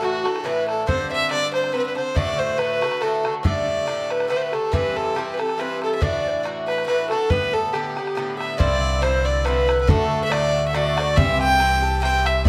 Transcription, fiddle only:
0.04 0.27 F#4 medium
0.25 0.47 A4 medium
0.45 0.67 B4 medium
0.68 0.87 A4 medium
0.89 1.10 C5 medium
1.12 1.30 E5 loud
1.31 1.52 D5 loud
1.53 1.74 C5 medium
1.73 1.78 B4 medium
1.78 1.85 B4 medium
1.86 1.96 B4 medium
1.97 2.18 C5 medium
2.16 2.40 D5 loud
2.39 2.60 C5 medium
2.58 3.04 B4 loud
3.02 3.35 A4 medium
3.45 4.12 D5 medium
4.11 4.29 B4 medium
4.30 4.38 B4 medium
4.36 4.44 C5 medium
4.42 4.55 B4 medium
4.54 4.75 A4 medium
4.73 4.98 B4 loud
4.96 5.17 A4 medium
5.16 5.35 G4 medium
5.33 5.41 B4 medium
5.39 5.61 A4 medium
5.60 5.82 B4 medium
5.83 5.95 A4 medium
5.95 6.04 E5 medium
6.02 6.45 D5 medium
6.67 6.86 B4 medium
6.87 7.09 B4 loud
7.10 7.32 A4 medium
7.30 7.55 B4 loud
7.53 7.75 A4 medium
7.73 8.38 G4 medium
8.39 8.58 E5 medium
8.59 9.04 D5 loud
9.02 9.27 C5 medium
9.25 9.47 D5 medium
9.45 9.81 B4 loud
9.81 9.90 B4 medium
9.89 10.24 A4 loud
10.24 10.33 E5 medium
10.32 10.67 D5 loud
10.68 10.76 E5 medium
10.75 11.19 D5 medium
11.17 11.40 E5 loud
11.40 11.99 G5 loud
12.04 12.28 G5 loud
12.26 12.45 E5 medium

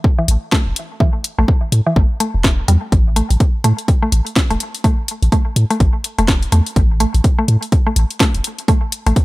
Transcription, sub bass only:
0.28 0.37 A1 medium
0.67 0.72 E1 medium
1.38 1.44 A1 loud
1.72 1.81 A2 loud
1.96 2.05 A1 medium
2.34 2.62 E1 medium
2.68 2.77 E2 medium
2.92 3.22 A1 loud
3.30 3.36 A1 medium
3.64 3.73 A2 loud
4.12 4.21 A1 medium
4.50 4.56 E1 medium
5.22 5.28 A1 medium
5.56 5.65 A2 medium
5.80 5.89 A1 medium
6.18 6.46 E1 medium
6.52 6.61 E2 loud
6.76 7.06 A1 medium
7.14 7.20 A1 loud
7.48 7.57 A2 medium
7.96 8.05 A1 medium
8.35 8.40 E1 medium
9.06 9.12 A1 loud

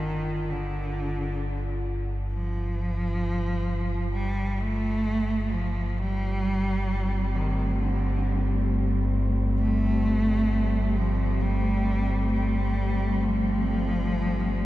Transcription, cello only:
0.00 0.52 D#3 medium
0.50 1.87 D3 medium
2.32 4.10 F3 medium
4.13 4.63 G3 medium
4.61 5.53 A3 medium
5.52 5.99 F3 medium
5.98 7.36 G3 medium
7.35 7.79 D#3 medium
7.80 8.66 D3 medium
9.59 10.98 A3 loud
10.96 11.43 F3 medium
11.41 12.32 G3 medium
12.33 13.24 G3 medium
13.23 14.65 F3 medium

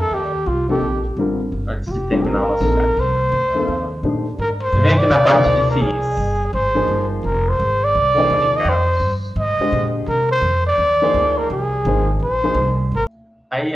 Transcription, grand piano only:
0.68 0.81 C3 medium
0.68 0.81 F3 medium
0.68 0.82 A#3 medium
0.68 0.82 D#4 medium
0.68 0.82 A4 medium
1.18 1.38 D3 medium
1.18 1.39 G3 medium
1.18 1.39 C4 medium
1.18 1.39 F4 medium
1.18 1.39 A#4 medium
2.11 2.23 D3 medium
2.11 2.24 G3 medium
2.11 2.24 C4 medium
2.11 2.24 F4 medium
2.11 2.24 A#4 medium
2.61 2.81 C3 medium
2.61 2.81 F3 medium
2.61 2.82 A#3 soft
2.61 2.82 D#4 soft
2.61 2.82 A4 medium
3.54 3.66 C3 medium
3.54 3.67 F3 medium
3.54 3.67 A#3 medium
3.54 3.67 D#4 medium
3.54 3.67 A4 medium
4.03 4.24 D#3 medium
4.03 4.24 A3 soft
4.03 4.24 D4 medium
4.03 4.24 G4 soft
4.03 4.24 C5 medium
5.33 5.79 F3 medium
5.33 5.79 A#3 medium
5.33 5.80 D#4 medium
5.33 5.80 G#4 medium
5.33 5.80 C5 medium
6.75 7.21 F3 medium
6.75 7.21 A#3 medium
6.75 7.21 D#4 medium
6.75 7.22 G#4 medium
6.75 7.22 C5 medium
8.18 8.64 F3 medium
8.18 8.64 A#3 medium
8.18 8.64 D#4 medium
8.18 8.64 G#4 medium
8.18 8.64 C5 medium
9.60 10.06 D3 medium
9.60 10.06 G#3 medium
9.60 10.06 G4 medium
9.60 10.06 C5 medium
9.60 10.07 D#5 medium
11.02 11.48 F3 medium
11.02 11.48 A#3 medium
11.02 11.48 D#4 medium
11.02 11.49 G#4 medium
11.02 11.49 C5 medium
11.86 12.06 F3 medium
11.86 12.06 A#3 medium
11.86 12.06 D#4 medium
11.86 12.07 G#4 medium
11.86 12.07 C5 medium
12.44 12.56 F3 medium
12.44 12.56 A#3 medium
12.44 12.56 D#4 medium
12.44 12.56 G#4 medium
12.44 12.56 C5 medium

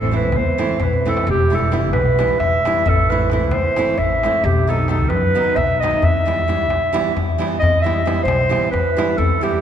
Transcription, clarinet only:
0.00 0.13 A4 medium
0.16 0.38 B4 medium
0.37 0.75 C5 medium
0.75 0.85 C5 medium
0.83 1.07 B4 medium
1.08 1.27 A4 medium
1.31 1.56 G4 loud
1.54 1.73 A4 medium
1.93 2.36 B4 medium
2.40 2.90 E5 medium
2.89 3.11 A4 medium
3.10 3.31 B4 medium
3.33 3.54 B4 medium
3.53 4.00 C5 loud
3.98 4.46 E5 medium
4.45 4.71 G4 medium
4.69 4.90 A4 medium
4.91 5.10 A4 medium
5.09 5.58 B4 loud
5.56 5.79 E5 loud
5.80 6.06 D#5 medium
6.04 7.40 E5 medium
7.59 7.81 D#5 medium
7.82 8.21 E5 medium
8.23 8.67 C5 medium
8.71 9.19 B4 medium
9.17 9.45 A4 medium
9.43 9.61 G4 medium

